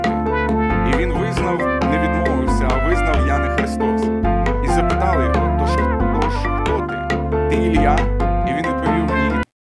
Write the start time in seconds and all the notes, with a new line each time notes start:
Already playing: D2 F4 F5 F6
0.04 D3 A3 C4 F4 A4, high bongo, claves
0.25 A3 A4 B4 A5, high bongo
0.49 D3 A3 C4 F4 A4, high bongo
0.70 G1 F3 A3 C4 F4 F5, high bongo
0.92 B3 B4 B5, muted nylon-string guitar stroke, high bongo, claves
1.14 C2 F3 B3 F4 F5, high bongo
1.36 D2 G3 B3 F4 B4, high bongo, low bongo
1.59 C4 C5 D5 C6, claves
1.81 D3 F3 A3 C4 F4 C5 F5, high bongo
2.25 D3 A3 C4 F4 C5 C6, high bongo, claves
2.47 G1 A3 B3 C4 F4 B4 B5
2.69 E5, muted nylon-string guitar stroke, high bongo
2.91 B3 D4 F4 D5 F5 D6, claves
3.13 D2 G3 B3 F4 D5, high bongo, low bongo
3.35 F4 F5 F6
3.57 D3 A3 C4 F4, high bongo, claves
3.80 A3 A4 A5, high bongo
4.01 D3 A3 C4 F4, high bongo
4.23 G1 F3 A3 C4 F4 F5, high bongo
4.44 B3 B4 B5, muted nylon-string guitar stroke, high bongo, claves
4.67 F3 B3 F4 F5 G5, high bongo
4.82 E5
4.89 D2 G3 B3 F4 F5, high bongo, low bongo
5.00 G5
5.07 F5
5.12 C4 C5 E5 C6, claves
5.25 D5
5.34 D3 F3 A3 C4 F4 C5 F5, high bongo
5.48 E4
5.57 A4
5.69 C5
5.78 D3 A3 C4 F4 B4 C5 C6, high bongo, claves
5.92 A4
6.00 G1 A3 B3 C4 F4 B4 B5
6.13 A4
6.22 B4, muted nylon-string guitar stroke, high bongo
6.36 D4
6.44 B3 D4 F4 D5 D6, claves
6.59 A4
6.66 D2 G3 B3 F4 B4, high bongo, low bongo
6.79 F4
6.88 F4 F5 F6
7.10 D3 A3 C4 F4, high bongo, claves
7.32 A3 A4 A5, high bongo
7.54 D3 A3 C4 F4, high bongo
7.75 G1 F3 A3 C4 F4 F5, high bongo
7.98 B3 B4 B5, muted nylon-string guitar stroke, high bongo, claves
8.20 F3 B3 F4 F5, high bongo
8.41 D2 G3 B3 F4
8.64 C4 C5 C6, low bongo, claves
8.86 D3 F3 A3 C4 F4 A4 F5, cowbell
9.08 A3 A4 C5 A5, cowbell
9.30 D3 A3 C4 F4 B4 F5 F6, cowbell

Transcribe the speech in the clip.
ти? І він визнав, не відмовився, а визнав Я не Христос. І запитали його: Тож хто ж хто ти? Ти Ілля? І він відповів ні.